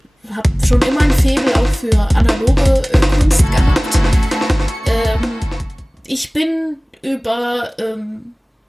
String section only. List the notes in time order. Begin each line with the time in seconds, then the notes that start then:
3.39 A3 C#4 E4 F#4 A4
4.31 A3 C#4 E4 F#4 A4
4.86 A3 C#4 E4 F#4 A4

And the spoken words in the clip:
habe schon immer ein Faible auch für analoge äh, Kunst gehabt. Ähm, ich bin über ähm,